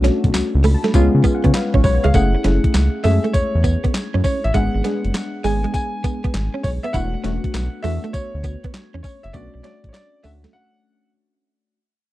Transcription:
Already playing: B1 A3 C#4 D4 F#4
0.04 C#4, snare, closed hi-hat
0.24 B1, kick, closed hi-hat
0.34 C#2, muted clean electric guitar stroke, snare, clap, closed hi-hat, tambourine
0.55 C#2
0.64 A3 B5, open hi-hat, tambourine
0.74 A5
0.84 A3, snare, closed hi-hat
0.94 C#2 G#3 B3 C#4 F4 G#5, muted clean electric guitar stroke, kick, closed hi-hat, tambourine
1.15 C#3
1.24 B3 G#4 F5, kick, closed hi-hat, tambourine
1.35 F#5
1.44 C#3 B3 F4 C#5, kick, closed hi-hat
1.54 B4 F5, snare, clap, closed hi-hat, tambourine
1.74 A1 C#4 F4 C#5, kick
1.84 B1 B4 C#5, muted clean electric guitar stroke, kick, open hi-hat, tambourine
1.94 C#5
2.04 C#2 G#3 B3 G#4 F5, closed hi-hat
2.14 F#1 A3 C#4 E4 G#4 F#5, kick, closed hi-hat, tambourine
2.35 muted clean electric guitar stroke
2.44 F#1 A3 C#4 E4 G#4, snare, closed hi-hat
2.64 kick, closed hi-hat
2.74 C#2, muted clean electric guitar stroke, snare, clap, closed hi-hat, tambourine
3.04 F#2 G#3 A3 C#4 E4 G#4 E5, open hi-hat, tambourine
3.11 A3
3.24 A3, closed hi-hat
3.33 E2 C#5, muted clean electric guitar stroke, kick, closed hi-hat, tambourine
3.55 E2
3.64 B3, kick, closed hi-hat, tambourine
3.84 B3, kick, closed hi-hat
3.94 muted clean electric guitar stroke, snare, clap, closed hi-hat, tambourine
4.14 F#2 C#4
4.24 C#4 C#5, kick, open hi-hat, tambourine
4.44 A1 E5, closed hi-hat
4.54 G#1 G#3 B3 D4 G#4 F#5, kick, closed hi-hat, tambourine
4.74 G#1, muted clean electric guitar stroke
4.84 G#3 B3 D4 G#4, snare, closed hi-hat
5.04 F#1, closed hi-hat
5.14 muted clean electric guitar stroke, snare, clap, closed hi-hat, tambourine
5.44 G#1 G#3 B3 D4 G#4 G#5, open hi-hat, tambourine
5.64 G#3, closed hi-hat
5.74 G#5, muted clean electric guitar stroke, kick, closed hi-hat, tambourine
6.04 B3, kick, closed hi-hat, tambourine
6.24 B3, kick, closed hi-hat
6.34 G#1, snare, clap, closed hi-hat, tambourine
6.54 C#4
6.63 B1 C#5, muted clean electric guitar stroke, kick, open hi-hat, tambourine
6.83 B3 E5, closed hi-hat
6.93 E1 A3 B3 D4 E4 F#4 F#5, kick, closed hi-hat, tambourine
7.14 muted clean electric guitar stroke
7.24 E1 A3 B3 C#4 D4 F#4, snare, closed hi-hat
7.44 kick, closed hi-hat
7.54 B1, muted clean electric guitar stroke, snare, clap, closed hi-hat, tambourine
7.83 E2 A3 B3 D4 F#4 E5, open hi-hat, tambourine
8.04 A3, closed hi-hat
8.13 D2 C#5, muted clean electric guitar stroke, kick, closed hi-hat, tambourine
8.34 D2
8.44 B3, kick, closed hi-hat, tambourine
8.64 B3, kick, closed hi-hat
8.74 muted clean electric guitar stroke, snare, clap, closed hi-hat, tambourine
8.94 E2 C#4
9.03 C#4 C#5, kick, open hi-hat, tambourine
9.23 F#1 E5, closed hi-hat
9.33 B1 A3 B3 C#4 D4 F#4 D5, kick, closed hi-hat, tambourine
9.54 B1, muted clean electric guitar stroke
9.63 A3 C#4 D4 F#4 D5, snare, closed hi-hat
9.84 A1, kick, closed hi-hat
9.89 C#5
9.93 D5, muted clean electric guitar stroke, snare, clap, closed hi-hat, tambourine
10.23 D2 A3 C#4 D4 F#4 E5, open hi-hat, tambourine
10.44 A3, snare, closed hi-hat
10.53 F#5

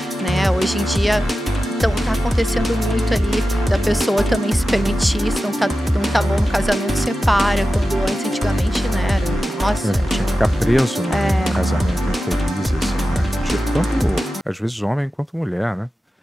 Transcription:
Already playing: D3 A#3 C4 F4 A4 D5
0.02 cabasa
0.11 open hi-hat, ride, cabasa
0.19 snare, closed hi-hat
0.28 D2, closed hi-hat, ride
0.36 closed hi-hat
0.45 kick, closed hi-hat, ride, cabasa
0.62 snare, closed hi-hat, ride
0.78 open hi-hat, ride, cabasa
0.95 G1, kick, closed hi-hat, ride
1.04 snare
1.12 closed hi-hat, ride, cabasa
1.29 snare, closed hi-hat, ride
1.38 cabasa
1.46 G1, snare, open hi-hat, ride, cabasa
1.55 snare, closed hi-hat
1.62 F5, closed hi-hat, ride
1.72 closed hi-hat
1.80 F1, kick, closed hi-hat, ride, cabasa
1.97 snare, closed hi-hat, ride
2.14 snare, open hi-hat, ride, cabasa
2.31 G1, kick, closed hi-hat, ride
2.40 snare
2.48 closed hi-hat, ride, cabasa
2.65 A1, snare, closed hi-hat, ride
2.73 cabasa
2.82 open hi-hat, ride, cabasa
2.90 snare, closed hi-hat
2.99 closed hi-hat, ride
3.07 closed hi-hat
3.16 G1, kick, closed hi-hat, ride, cabasa
3.24 closed hi-hat
3.33 snare, closed hi-hat, ride
3.41 closed hi-hat, cabasa
3.50 A1, open hi-hat, ride, cabasa
3.67 G1 G3 G4, kick, closed hi-hat, ride
3.75 snare
3.84 D4, closed hi-hat, ride, cabasa
4.01 G4, snare, closed hi-hat, ride
4.09 cabasa
4.18 G1 D4, snare, open hi-hat, ride, cabasa
4.26 snare, closed hi-hat
4.33 D5, closed hi-hat, ride
4.43 closed hi-hat
4.51 F1, kick, closed hi-hat, ride, cabasa
4.68 G3, snare, closed hi-hat, ride
4.85 G3, snare, open hi-hat, ride, cabasa
5.02 G1 G3, kick, closed hi-hat, ride
5.11 snare
5.19 D4, closed hi-hat, ride, cabasa
5.36 G4, snare, closed hi-hat, ride
5.45 cabasa
5.53 D4, open hi-hat, ride, cabasa
5.62 snare, closed hi-hat
5.70 D2, closed hi-hat, ride
5.79 closed hi-hat
5.87 kick, closed hi-hat, ride, cabasa
6.04 G3, snare, closed hi-hat, ride
6.21 G3, open hi-hat, ride, cabasa
6.38 G1 G3, kick, closed hi-hat, ride
6.46 snare
6.55 D4, closed hi-hat, ride, cabasa
6.72 G4, snare, closed hi-hat, ride
6.80 cabasa
6.88 G1 D4 C5, snare, open hi-hat, ride, cabasa
6.97 snare, closed hi-hat
7.04 F5, closed hi-hat, ride
7.14 closed hi-hat
7.23 F1, kick, closed hi-hat, ride, cabasa
7.40 G3, snare, closed hi-hat, ride
7.57 G3, snare, open hi-hat, ride, cabasa
7.73 G1 G3, kick, closed hi-hat, ride
7.82 snare
7.90 D4, closed hi-hat, ride, cabasa
8.07 G4, snare, closed hi-hat, ride
8.16 cabasa
8.24 D4, open hi-hat, ride, cabasa
8.33 snare, closed hi-hat
8.41 G1, closed hi-hat, ride
8.50 closed hi-hat
8.58 kick, closed hi-hat, ride, cabasa
8.67 closed hi-hat
8.75 G3, snare, closed hi-hat, ride
8.92 G1 G3, open hi-hat, ride, cabasa
9.09 G1 G3 C4, kick, closed hi-hat, ride
9.18 snare
9.26 D4, closed hi-hat, ride, cabasa
9.43 G4, snare, closed hi-hat, ride
9.51 cabasa
9.60 G1 D4, snare, open hi-hat, ride, cabasa
9.68 snare, closed hi-hat
9.76 D5, closed hi-hat, ride
9.85 closed hi-hat
9.94 F1, kick, closed hi-hat, ride, cabasa
10.11 G3, snare, closed hi-hat, ride
10.28 G3, snare, open hi-hat, ride, cabasa
10.45 G1 G3, kick, closed hi-hat, ride
10.53 snare
10.62 D4, closed hi-hat, ride, cabasa
10.79 G4, snare, closed hi-hat, ride
10.87 cabasa
10.95 D4, open hi-hat, ride, cabasa
11.04 snare, closed hi-hat
11.12 D2, closed hi-hat, ride
11.21 closed hi-hat
11.29 kick, closed hi-hat, ride, cabasa
11.46 G3, snare, closed hi-hat, ride
11.55 zap
11.63 G3, open hi-hat, ride, cabasa
11.80 G1 G3, kick, closed hi-hat, ride
11.89 snare
11.97 D4, closed hi-hat, ride, cabasa
12.14 G4, snare, closed hi-hat, ride
12.23 cabasa
12.31 G1 D4, snare, open hi-hat, ride, cabasa
12.40 snare, closed hi-hat
12.47 G5, closed hi-hat, ride
12.57 closed hi-hat
12.65 F1, kick, closed hi-hat, ride, cabasa
12.82 G3, snare, closed hi-hat, ride
12.99 G3, snare, open hi-hat, ride, cabasa
13.16 G1 G3, kick, closed hi-hat, ride
13.24 snare
13.33 D4, closed hi-hat, ride, cabasa
13.50 A1 G4, snare, closed hi-hat, ride
13.58 cabasa
13.67 D4, open hi-hat, ride, cabasa
13.75 snare, closed hi-hat
13.84 closed hi-hat, ride
13.92 closed hi-hat
14.01 G1, kick, closed hi-hat, ride, cabasa
14.09 closed hi-hat
14.18 G4, snare, closed hi-hat, ride
14.26 closed hi-hat, cabasa
14.35 G3, open hi-hat, ride, cabasa

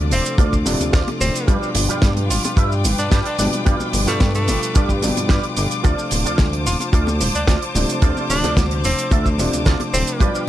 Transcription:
Already playing: D2 C3 F3 A3 D4 F4 A4 D5 D6
0.11 D1 C4, muted clean electric guitar stroke, open hi-hat, muted conga, shaker
0.25 closed hi-hat, shaker
0.38 D2 F4 A4 C5 D5, kick, closed hi-hat, muted conga, shaker
0.53 kick, shaker
0.65 D1 C3 F3 A3 D4, muted clean electric guitar stroke, open hi-hat, shaker
0.80 D2, closed hi-hat, muted conga, shaker
0.92 D2 F4 A4 C5 D5, kick, snare, closed hi-hat, shaker
1.08 closed hi-hat, muted conga
1.20 D1 C4, muted clean electric guitar stroke, open hi-hat, shaker
1.35 closed hi-hat, shaker
1.47 G2 B2 F3 G3 D4 F4 G4 B4 D5 G5, kick, closed hi-hat, muted conga, shaker
1.63 shaker
1.75 G1, open hi-hat, muted conga, shaker
1.88 G2 F4 G4 B4 D5, closed hi-hat, shaker
2.02 G2, kick, snare, closed hi-hat, high conga, low conga, shaker
2.17 closed hi-hat, muted conga
2.29 G1 F4, muted clean electric guitar stroke, open hi-hat, shaker
2.44 F4, closed hi-hat, muted conga, shaker
2.56 G2 F4 G4 B4 E5, kick, closed hi-hat, shaker
2.72 shaker
2.83 G1, muted clean electric guitar stroke, open hi-hat, muted conga, low conga, shaker
2.98 G2 D4, closed hi-hat, shaker
3.11 G2 D4 F4 G4 B4 D5, kick, snare, closed hi-hat, muted conga, shaker
3.25 D4, closed hi-hat
3.38 G1 B2 F3 G3 D4, muted clean electric guitar stroke, open hi-hat, low conga, shaker
3.53 closed hi-hat, muted conga, shaker
3.65 G2 B2 F3 G3 D4 F4 G4 B4 D5, kick, closed hi-hat, shaker
3.80 muted conga, shaker
3.93 G1, open hi-hat, shaker
4.07 G2 A3 F4 G4 B4 D5, snare, closed hi-hat, shaker
4.20 G2, kick, snare, closed hi-hat, muted conga, high conga, low conga, shaker
4.35 A3, closed hi-hat, shaker
4.47 G1, muted clean electric guitar stroke, open hi-hat, muted conga, shaker
4.63 closed hi-hat, shaker
4.74 G2 F4 G4 B4 D5, kick, closed hi-hat, shaker
4.89 kick, muted conga, shaker
5.02 G1 B2 F3 G3 D4, muted clean electric guitar stroke, open hi-hat, shaker
5.17 G2, closed hi-hat, muted conga, shaker
5.29 G2 F4 G4 B4 D5, kick, snare, closed hi-hat, shaker
5.43 closed hi-hat
5.56 G1, muted clean electric guitar stroke, open hi-hat, muted conga, shaker
5.71 closed hi-hat, shaker
5.83 D2 C3 F3 A3 D4 F4 A4 C5 D5 A5, kick, closed hi-hat, shaker
5.99 shaker
6.11 D1, open hi-hat, muted conga, shaker
6.25 D2 F4 A4 C5 D5, closed hi-hat, shaker
6.38 D2, kick, snare, closed hi-hat, muted conga, high conga, low conga, shaker
6.53 closed hi-hat
6.65 D1 F4, muted clean electric guitar stroke, open hi-hat, shaker
6.80 F4, closed hi-hat, muted conga, shaker
6.92 D2 F4 A4 C5 D5, kick, closed hi-hat, shaker
7.07 muted conga, shaker
7.20 D1, muted clean electric guitar stroke, open hi-hat, low conga, shaker
7.35 D2 D4, closed hi-hat, shaker
7.47 D2 D4 F4 A4 C5 D5, kick, snare, closed hi-hat, muted conga, shaker
7.62 closed hi-hat
7.74 D1 C3 F3 A3 D4, muted clean electric guitar stroke, open hi-hat, muted conga, low conga, shaker
7.89 closed hi-hat, shaker
8.02 D2 C3 F3 A3 D4 F4 A4 C5 D5, kick, closed hi-hat, shaker
8.17 muted conga, shaker
8.30 D1 D4, open hi-hat, shaker
8.43 D2 F4 A4 C5 D5, snare, closed hi-hat, muted conga, shaker
8.57 D2, kick, snare, closed hi-hat, high conga, low conga, shaker
8.71 closed hi-hat
8.83 D1 C4, muted clean electric guitar stroke, open hi-hat, muted conga, shaker
8.98 closed hi-hat, shaker
9.11 D2 F4 A4 C5 E5, kick, closed hi-hat, muted conga, shaker
9.26 kick, shaker
9.38 D1 C3 F3 A3 D4, muted clean electric guitar stroke, open hi-hat, shaker
9.53 D2, closed hi-hat, muted conga, shaker
9.65 D2 F4 A4 C5 D5, kick, snare, closed hi-hat, shaker
9.80 closed hi-hat, muted conga
9.93 D1 C4, muted clean electric guitar stroke, open hi-hat, shaker
10.07 closed hi-hat, shaker
10.20 G2 B2 F3 G3 D4 F4 G4 B4 D5 G5, kick, closed hi-hat, muted conga, shaker
10.35 shaker

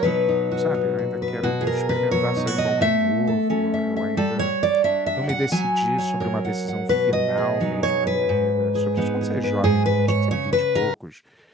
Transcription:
0.03 B2 F#3 D#4 F#4 B4
0.29 D#4
0.51 F#4
0.74 D#4
0.99 F#4
1.22 B4
1.43 B2 F#4
1.61 G#4
1.67 A#4
1.89 B4
2.11 F#3 C#5
2.36 D#4
2.47 F#4
2.58 D#5
2.81 A3 E5
3.27 A4
3.50 C#4 A4
3.74 E5
3.96 E5
4.17 G3 A4
4.39 C#5
4.63 D5
4.84 D4 E5
5.06 E5
5.29 F#5
5.52 F#3 G#5
5.99 C#5
6.20 A#4 C#5
6.45 F#5
6.68 F#5
6.89 B2 B4
7.13 D#5
7.38 G#4
7.60 F#3 D#4
7.83 C#5
8.07 B4
8.29 G#2
8.75 G#4
8.97 B3 D#4
9.21 G#4
9.44 B4
9.64 G#2 G#4
9.86 B4
10.08 C#5
10.31 C#3 C#5
10.53 B4
10.75 A#4

